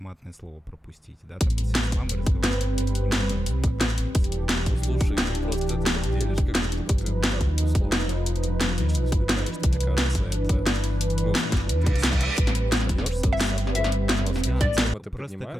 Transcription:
1.41 1.94 A1 medium
1.41 4.12 G3 medium
1.41 4.12 C4 medium
1.41 4.12 B4 medium
1.41 kick loud
1.41 closed hi-hat medium
1.50 closed hi-hat soft
1.58 closed hi-hat medium
1.75 snare loud
1.75 closed hi-hat medium
1.92 2.25 E1 medium
1.92 kick medium
1.92 closed hi-hat medium
2.09 closed hi-hat medium
2.26 3.31 G1 medium
2.26 kick loud
2.26 closed hi-hat medium
2.44 snare loud
2.44 closed hi-hat medium
2.53 closed hi-hat soft
2.61 closed hi-hat medium
2.78 closed hi-hat medium
2.87 closed hi-hat soft
2.95 closed hi-hat medium
3.12 snare loud
3.12 closed hi-hat medium
3.29 3.48 E1 medium
3.29 closed hi-hat medium
3.46 3.65 C2 medium
3.46 closed hi-hat medium
3.64 4.06 A1 medium
3.64 kick loud
3.64 closed hi-hat medium
3.81 snare loud
3.81 closed hi-hat medium
3.90 closed hi-hat soft
3.98 closed hi-hat medium
4.15 4.68 E1 medium
4.15 6.86 E3 medium
4.15 6.87 D4 medium
4.15 6.87 G4 medium
4.15 kick loud
4.15 closed hi-hat medium
4.24 closed hi-hat soft
4.32 closed hi-hat medium
4.49 snare loud
4.49 closed hi-hat medium
4.66 4.99 B1 medium
4.66 kick medium
4.66 closed hi-hat medium
4.83 closed hi-hat medium
5.01 6.05 D1 medium
5.01 kick loud
5.01 closed hi-hat medium
5.18 snare loud
5.18 closed hi-hat medium
5.27 closed hi-hat soft
5.35 closed hi-hat medium
5.52 closed hi-hat medium
5.61 closed hi-hat soft
5.69 closed hi-hat medium
5.86 snare loud
5.86 closed hi-hat medium
6.03 6.22 B1 medium
6.03 closed hi-hat medium
6.21 6.39 G1 medium
6.21 closed hi-hat medium
6.38 6.80 E1 medium
6.38 kick loud
6.38 closed hi-hat medium
6.55 snare loud
6.55 closed hi-hat medium
6.64 closed hi-hat soft
6.72 closed hi-hat medium
6.89 7.42 G1 medium
6.89 9.44 F3 medium
6.89 9.44 D#4 medium
6.89 14.94 B4 medium
6.89 kick loud
6.89 closed hi-hat medium
6.98 closed hi-hat soft
7.06 closed hi-hat medium
7.24 snare loud
7.24 closed hi-hat medium
7.41 7.74 D#2 medium
7.41 kick medium
7.41 closed hi-hat medium
7.58 closed hi-hat medium
7.75 8.79 F1 loud
7.75 kick loud
7.75 closed hi-hat medium
7.92 snare loud
7.92 closed hi-hat medium
8.01 closed hi-hat soft
8.09 closed hi-hat medium
8.26 closed hi-hat medium
8.36 closed hi-hat soft
8.44 closed hi-hat medium
8.61 snare loud
8.61 closed hi-hat medium
8.78 8.97 D#2 medium
8.78 closed hi-hat medium
8.95 9.14 B1 medium
8.95 closed hi-hat medium
9.12 9.45 G1 medium
9.12 kick medium
9.12 closed hi-hat medium
9.29 snare loud
9.29 closed hi-hat medium
9.38 closed hi-hat soft
9.46 12.35 E3 medium
9.46 12.35 D4 medium
9.46 closed hi-hat medium
9.63 10.17 C2 loud
9.63 kick loud
9.63 closed hi-hat medium
9.73 closed hi-hat soft
9.80 closed hi-hat medium
9.98 snare loud
9.98 closed hi-hat medium
10.15 10.48 G1 medium
10.15 kick medium
10.15 closed hi-hat medium
10.32 closed hi-hat medium
10.49 11.34 G1 medium
10.49 kick medium
10.49 closed hi-hat medium
10.67 snare loud
10.67 closed hi-hat medium
10.76 closed hi-hat soft
10.84 closed hi-hat medium
11.01 closed hi-hat medium
11.10 closed hi-hat soft
11.18 closed hi-hat medium
11.35 snare loud
11.35 closed hi-hat medium
11.52 11.71 G1 medium
11.52 kick medium
11.52 snare soft
11.52 closed hi-hat medium
11.69 11.88 E2 medium
11.69 closed hi-hat medium
11.69 reverse cymbal medium
11.86 12.28 C2 medium
11.86 kick medium
11.86 closed hi-hat medium
11.96 closed hi-hat soft
12.03 snare loud
12.03 closed hi-hat medium
12.13 kick medium
12.13 closed hi-hat soft
12.21 closed hi-hat medium
12.38 12.91 A1 medium
12.38 14.94 G3 medium
12.38 14.94 C4 medium
12.38 kick loud
12.38 closed hi-hat medium
12.47 snare medium
12.47 closed hi-hat soft
12.55 closed hi-hat medium
12.72 snare loud
12.72 closed hi-hat medium
12.81 snare soft
12.89 13.22 E1 medium
12.89 kick medium
12.89 closed hi-hat medium
12.98 snare soft
13.06 closed hi-hat medium
13.23 14.28 G1 medium
13.23 kick loud
13.23 closed hi-hat medium
13.33 13.53 E5 medium
13.41 snare loud
13.41 closed hi-hat medium
13.50 closed hi-hat soft
13.58 closed hi-hat medium
13.67 snare soft
13.75 13.96 E5 medium
13.75 closed hi-hat medium
13.84 snare medium
13.84 closed hi-hat soft
13.92 closed hi-hat medium
14.09 snare loud
14.09 closed hi-hat medium
14.19 snare soft
14.26 14.45 E1 medium
14.26 closed hi-hat medium
14.36 snare soft
14.44 14.62 C2 medium
14.44 closed hi-hat medium
14.61 14.94 A1 medium
14.61 14.87 D5 medium
14.61 kick loud
14.61 closed hi-hat medium
14.78 snare loud
14.78 closed hi-hat medium
14.87 closed hi-hat soft

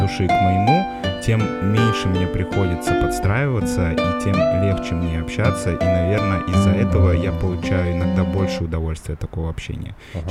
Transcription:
0.00 0.59 D3 medium
0.00 1.39 B3 medium
0.00 1.04 D4 medium
0.00 0.29 F4 medium
0.00 0.27 G5 medium
0.29 3.19 F4 medium
0.29 0.65 F5 medium
0.67 1.02 G5 medium
1.03 1.69 G2 medium
1.03 1.77 D4 medium
1.03 1.39 D5 medium
1.40 3.19 B3 medium
1.40 1.75 A4 medium
1.77 2.51 D4 medium
1.77 2.12 G4 medium
2.14 2.79 D3 medium
2.14 2.49 A4 medium
2.51 3.23 D4 soft
2.51 2.86 F4 medium
2.87 3.22 F4 medium
3.23 3.89 G2 medium
3.23 3.97 D4 medium
3.61 5.79 B3 medium
3.97 5.44 D4 medium
3.97 4.33 D5 medium
4.33 4.99 D3 medium
4.33 5.07 E5 medium
4.71 7.59 F4 medium
5.07 5.40 D5 medium
5.44 6.10 G2 medium
5.44 6.17 D4 medium
5.44 5.79 D5 medium
5.81 7.59 B3 medium
5.81 6.16 E5 medium
6.17 7.63 D4 medium
6.17 6.52 D5 medium
6.53 6.89 G2 medium
6.53 8.62 D5 medium
6.89 7.26 F2 medium
7.26 7.62 E2 medium
7.63 8.29 D2 medium
7.63 8.38 C4 medium
8.00 8.62 F#3 medium
8.38 8.62 C4 medium

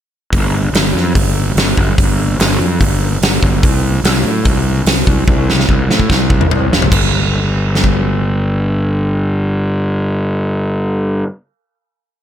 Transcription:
0.32 0.71 G1 loud
0.32 kick loud
0.32 open hi-hat medium
0.73 0.93 G1 medium
0.73 snare loud
0.73 open hi-hat medium
0.86 snare soft
0.94 1.13 F2 medium
0.94 snare soft
1.15 1.54 G1 medium
1.15 kick medium
1.15 open hi-hat medium
1.55 1.75 G1 medium
1.55 snare loud
1.55 open hi-hat medium
1.77 1.97 G1 medium
1.77 kick medium
1.98 2.37 G1 loud
1.98 kick loud
1.98 open hi-hat medium
2.39 2.58 G1 medium
2.39 snare loud
2.39 open hi-hat medium
2.52 snare soft
2.59 2.79 F2 medium
2.80 3.19 G1 medium
2.80 kick medium
2.80 open hi-hat medium
3.22 3.41 G1 medium
3.22 snare loud
3.22 open hi-hat medium
3.43 3.62 G1 medium
3.43 kick medium
3.63 4.02 C2 loud
3.63 kick loud
3.63 open hi-hat medium
4.04 4.23 C2 loud
4.04 snare loud
4.04 open hi-hat medium
4.16 snare soft
4.24 4.43 A2 medium
4.45 4.84 C2 loud
4.45 kick medium
4.45 open hi-hat medium
4.85 5.05 C2 medium
4.85 snare loud
4.85 open hi-hat medium
5.07 5.26 C2 medium
5.07 kick medium
5.28 5.66 C2 loud
5.28 kick loud
5.28 high tom medium
5.50 snare medium
5.60 snare medium
5.69 5.88 C2 medium
5.69 kick medium
5.88 6.08 A2 medium
5.88 snare medium
6.00 kick medium
6.10 6.48 C2 medium
6.10 kick medium
6.10 snare medium
6.30 kick medium
6.41 mid tom medium
6.50 6.69 C2 medium
6.50 floor tom loud
6.70 6.89 F1 medium
6.70 snare loud
6.82 floor tom medium
6.92 11.23 G1 loud
6.92 kick loud
6.92 crash medium
7.75 snare medium
7.84 kick medium

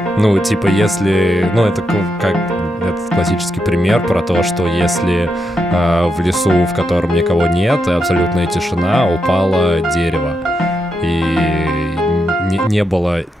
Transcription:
0.05 0.30 A#3 medium
0.05 0.31 A#4 medium
0.05 0.31 C5 medium
0.36 0.61 A#3 medium
0.36 0.61 A#4 medium
0.36 0.62 C5 medium
0.67 0.79 F3 medium
0.67 0.79 F4 medium
0.67 0.79 F5 medium
0.81 1.07 F3 medium
0.81 1.07 F4 medium
0.81 1.07 F5 medium
1.12 1.37 G#3 medium
1.12 1.37 G#4 medium
1.12 1.37 C5 medium
1.43 1.55 F3 medium
1.43 1.56 F4 medium
1.43 1.56 F5 medium
1.58 1.83 A#3 medium
1.58 1.83 A#4 medium
1.58 1.83 C5 medium
1.89 2.14 F3 medium
1.89 2.14 F4 medium
1.89 2.14 F5 medium
2.19 2.32 G#3 medium
2.19 2.32 G#4 medium
2.19 2.32 C5 medium
2.34 2.47 F3 medium
2.34 2.47 F4 medium
2.34 2.47 F5 medium
2.50 2.75 A#3 medium
2.50 2.75 A#4 medium
2.50 2.75 C5 medium
2.81 3.06 A#3 medium
2.81 3.06 A#4 medium
2.81 3.06 C5 medium
3.11 3.24 F3 medium
3.11 3.24 F4 medium
3.11 3.24 F5 medium
3.27 3.52 F3 medium
3.27 3.52 F4 medium
3.27 3.52 F5 medium
3.58 3.83 G#3 medium
3.58 3.83 G#4 medium
3.58 3.83 C5 medium
3.89 4.01 F3 medium
3.89 4.01 F4 medium
3.89 4.01 F5 medium
4.03 4.28 A#3 medium
4.03 4.29 A#4 medium
4.03 4.29 C5 medium
4.35 4.59 F3 medium
4.35 4.60 F4 medium
4.35 4.60 F5 medium
4.65 4.77 G#3 medium
4.65 4.77 G#4 medium
4.65 4.77 C5 medium
4.80 4.93 F3 medium
4.80 4.93 F4 medium
4.80 4.93 F5 medium
4.95 5.20 A#3 medium
4.95 5.20 A#4 medium
4.95 5.21 C5 medium
5.26 5.51 A#3 medium
5.26 5.51 A#4 medium
5.26 5.52 C5 medium
5.57 5.69 F3 medium
5.57 5.69 F4 medium
5.57 5.69 F5 medium
5.71 5.96 F3 medium
5.71 5.96 F4 medium
5.71 5.97 F5 medium
6.02 6.27 G#3 medium
6.02 6.27 G#4 medium
6.02 6.28 G#5 medium
6.33 6.45 C4 medium
6.33 6.46 C5 medium
6.33 6.46 C6 medium
6.50 6.74 F3 medium
6.50 6.74 F4 medium
6.50 6.74 F5 medium
6.80 7.04 C4 medium
6.80 7.04 C5 medium
6.80 7.05 C6 medium
7.09 7.34 G#3 medium
7.09 7.35 G#4 medium
7.09 7.34 G#5 medium
7.40 7.65 F4 medium
7.40 7.65 F5 medium
7.40 7.65 F6 medium
7.70 7.95 C4 medium
7.70 7.95 C5 medium
7.70 7.95 C6 medium
8.00 8.13 F4 medium
8.00 8.13 F5 medium
8.00 8.14 F6 medium
8.16 8.41 F3 medium
8.16 8.41 F4 medium
8.16 8.42 F5 medium
8.46 8.71 G#3 medium
8.46 8.71 G#4 medium
8.46 8.72 G#5 medium
8.77 8.90 C4 medium
8.77 8.90 C5 medium
8.77 8.90 C6 medium
8.93 9.18 F3 medium
8.93 9.18 F4 medium
8.93 9.18 F5 medium
9.23 9.48 C4 medium
9.23 9.48 C5 medium
9.23 9.48 C6 medium
9.53 9.78 G#3 medium
9.53 9.78 G#4 medium
9.53 9.78 G#5 medium
9.84 10.09 F4 medium
9.84 10.09 F5 medium
9.84 10.10 F6 medium
10.14 10.39 C4 medium
10.14 10.40 C5 medium
10.14 10.40 C6 medium
10.45 10.58 F4 medium
10.45 10.58 F5 medium
10.45 10.58 F6 medium
10.60 10.85 F3 medium
10.60 10.86 F4 medium
10.60 10.86 F5 medium
10.91 11.16 G#3 medium
10.91 11.16 G#4 medium
10.91 11.17 G#5 medium
11.22 11.34 C4 medium
11.22 11.34 C5 medium
11.22 11.35 C6 medium
11.36 11.62 F3 medium
11.36 11.62 F4 medium
11.36 11.62 F5 medium
11.67 11.92 C4 medium
11.67 11.92 C5 medium
11.67 11.92 C6 medium
11.97 12.23 G#3 medium
11.97 12.23 G#4 medium
11.97 12.23 G#5 medium
12.28 12.54 F4 medium
12.28 12.54 F5 medium
12.28 12.54 F6 medium
12.58 12.67 C4 medium
12.58 12.67 C5 medium
12.58 12.67 C6 medium

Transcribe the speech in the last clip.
Ну, типа, если... Ну, это как этот классический пример про то, что если э, в лесу, в котором никого нет, и абсолютная тишина, упало дерево, и не, не было